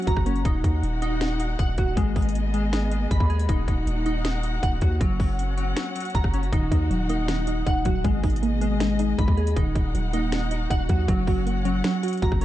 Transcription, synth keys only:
0.00 0.45 F#3 medium
0.07 0.45 A#5 loud
0.26 0.45 C#4 medium
0.45 0.63 D#4 medium
0.64 1.01 D#4 medium
1.02 1.20 D#4 loud
1.21 1.39 D#4 medium
1.40 1.97 D#4 medium
1.59 1.97 F#5 medium
1.78 1.97 F#4 medium
1.97 2.15 G#3 medium
2.16 2.53 G#3 medium
2.54 2.72 G#3 medium
2.73 2.91 G#3 medium
2.92 3.49 G#3 medium
3.11 3.49 B5 loud
3.30 3.49 G#4 medium
3.49 3.67 D#4 medium
3.68 4.05 D#4 medium
4.06 4.24 D#4 medium
4.25 4.43 D#4 medium
4.44 5.01 D#4 medium
4.63 5.01 F#5 loud
4.82 5.01 F#4 medium
5.00 5.18 F#3 medium
5.20 5.56 F#3 medium
5.57 5.76 F#3 medium
5.77 5.94 F#3 medium
5.96 6.53 F#3 medium
6.15 6.53 A#5 loud
6.34 6.53 C#4 medium
6.53 6.70 D#4 medium
6.72 7.08 D#4 medium
7.10 7.28 D#4 medium
7.29 7.46 D#4 medium
7.47 8.04 D#4 medium
7.66 8.04 F#5 medium
7.86 8.05 F#4 medium
8.04 8.22 G#3 medium
8.24 8.60 G#3 medium
8.61 8.79 G#3 loud
8.81 8.98 G#3 medium
9.00 9.56 G#3 medium
9.19 9.56 B5 loud
9.37 9.56 G#4 medium
9.56 9.74 D#4 medium
9.75 10.12 D#4 medium
10.14 10.31 D#4 loud
10.32 10.50 D#4 medium
10.51 11.08 D#4 medium
10.70 11.08 F#5 loud
10.89 11.08 F#4 medium
11.08 11.26 F#3 medium
11.27 11.64 F#3 medium
11.65 11.83 F#3 loud
11.84 12.02 F#3 medium
12.03 12.45 F#3 medium
12.23 12.45 A#5 loud
12.41 12.45 C#4 medium

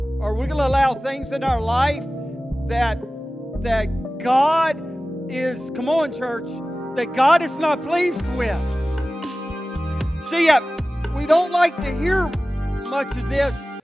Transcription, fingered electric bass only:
0.00 0.75 C2 loud
1.22 muted fingered electric bass stroke soft
1.48 1.89 E2 loud
2.51 2.93 C2 medium
3.55 3.96 F1 medium
8.20 9.03 C2 loud
9.49 muted fingered electric bass stroke medium
9.75 10.17 D#2 medium
10.79 11.20 A#1 medium
11.82 12.24 G1 loud
12.33 12.75 G1 loud
13.11 13.53 A#1 loud

